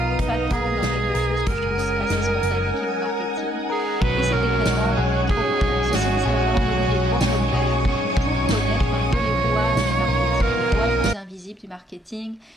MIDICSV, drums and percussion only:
0, 0, Header, 1, 2, 480
1, 0, Start_track
1, 0, Tempo, 638298
1, 1099, Time_signature, 4, 2, 24, 8
1, 8375, End_track
2, 0, Start_track
2, 0, Title_t, "Drums"
2, 144, Note_on_c, 9, 36, 81
2, 145, Note_on_c, 9, 42, 64
2, 219, Note_off_c, 9, 36, 0
2, 220, Note_off_c, 9, 42, 0
2, 379, Note_on_c, 9, 42, 48
2, 382, Note_on_c, 9, 36, 81
2, 454, Note_off_c, 9, 42, 0
2, 457, Note_off_c, 9, 36, 0
2, 621, Note_on_c, 9, 38, 104
2, 622, Note_on_c, 9, 42, 64
2, 696, Note_off_c, 9, 38, 0
2, 697, Note_off_c, 9, 42, 0
2, 863, Note_on_c, 9, 42, 46
2, 938, Note_off_c, 9, 42, 0
2, 1103, Note_on_c, 9, 36, 103
2, 1104, Note_on_c, 9, 42, 59
2, 1178, Note_off_c, 9, 36, 0
2, 1179, Note_off_c, 9, 42, 0
2, 1346, Note_on_c, 9, 42, 39
2, 1421, Note_off_c, 9, 42, 0
2, 1579, Note_on_c, 9, 42, 66
2, 1580, Note_on_c, 9, 38, 89
2, 1654, Note_off_c, 9, 42, 0
2, 1655, Note_off_c, 9, 38, 0
2, 1825, Note_on_c, 9, 42, 50
2, 1901, Note_off_c, 9, 42, 0
2, 3017, Note_on_c, 9, 49, 86
2, 3020, Note_on_c, 9, 36, 115
2, 3093, Note_off_c, 9, 49, 0
2, 3096, Note_off_c, 9, 36, 0
2, 3263, Note_on_c, 9, 51, 40
2, 3339, Note_off_c, 9, 51, 0
2, 3500, Note_on_c, 9, 51, 57
2, 3500, Note_on_c, 9, 54, 58
2, 3501, Note_on_c, 9, 38, 108
2, 3575, Note_off_c, 9, 51, 0
2, 3576, Note_off_c, 9, 38, 0
2, 3576, Note_off_c, 9, 54, 0
2, 3741, Note_on_c, 9, 51, 48
2, 3816, Note_off_c, 9, 51, 0
2, 3981, Note_on_c, 9, 36, 74
2, 4056, Note_off_c, 9, 36, 0
2, 4220, Note_on_c, 9, 36, 102
2, 4296, Note_off_c, 9, 36, 0
2, 4458, Note_on_c, 9, 54, 72
2, 4460, Note_on_c, 9, 38, 125
2, 4534, Note_off_c, 9, 54, 0
2, 4535, Note_off_c, 9, 38, 0
2, 4709, Note_on_c, 9, 51, 38
2, 4784, Note_off_c, 9, 51, 0
2, 4941, Note_on_c, 9, 36, 103
2, 5016, Note_off_c, 9, 36, 0
2, 5185, Note_on_c, 9, 51, 38
2, 5260, Note_off_c, 9, 51, 0
2, 5419, Note_on_c, 9, 54, 64
2, 5420, Note_on_c, 9, 38, 115
2, 5494, Note_off_c, 9, 54, 0
2, 5495, Note_off_c, 9, 38, 0
2, 5664, Note_on_c, 9, 51, 51
2, 5739, Note_off_c, 9, 51, 0
2, 5901, Note_on_c, 9, 51, 52
2, 5903, Note_on_c, 9, 36, 77
2, 5977, Note_off_c, 9, 51, 0
2, 5978, Note_off_c, 9, 36, 0
2, 6140, Note_on_c, 9, 51, 49
2, 6141, Note_on_c, 9, 36, 107
2, 6215, Note_off_c, 9, 51, 0
2, 6217, Note_off_c, 9, 36, 0
2, 6382, Note_on_c, 9, 54, 71
2, 6384, Note_on_c, 9, 38, 112
2, 6384, Note_on_c, 9, 51, 59
2, 6457, Note_off_c, 9, 54, 0
2, 6459, Note_off_c, 9, 38, 0
2, 6459, Note_off_c, 9, 51, 0
2, 6621, Note_on_c, 9, 36, 85
2, 6625, Note_on_c, 9, 51, 39
2, 6696, Note_off_c, 9, 36, 0
2, 6700, Note_off_c, 9, 51, 0
2, 6863, Note_on_c, 9, 36, 96
2, 6938, Note_off_c, 9, 36, 0
2, 7109, Note_on_c, 9, 51, 36
2, 7185, Note_off_c, 9, 51, 0
2, 7347, Note_on_c, 9, 54, 61
2, 7348, Note_on_c, 9, 38, 110
2, 7423, Note_off_c, 9, 38, 0
2, 7423, Note_off_c, 9, 54, 0
2, 7584, Note_on_c, 9, 51, 42
2, 7659, Note_off_c, 9, 51, 0
2, 7819, Note_on_c, 9, 51, 53
2, 7823, Note_on_c, 9, 36, 72
2, 7894, Note_off_c, 9, 51, 0
2, 7899, Note_off_c, 9, 36, 0
2, 8061, Note_on_c, 9, 51, 43
2, 8062, Note_on_c, 9, 36, 97
2, 8136, Note_off_c, 9, 51, 0
2, 8138, Note_off_c, 9, 36, 0
2, 8301, Note_on_c, 9, 54, 62
2, 8303, Note_on_c, 9, 38, 113
2, 8303, Note_on_c, 9, 51, 59
2, 8375, Note_off_c, 9, 38, 0
2, 8375, Note_off_c, 9, 51, 0
2, 8375, Note_off_c, 9, 54, 0
2, 8375, End_track
0, 0, End_of_file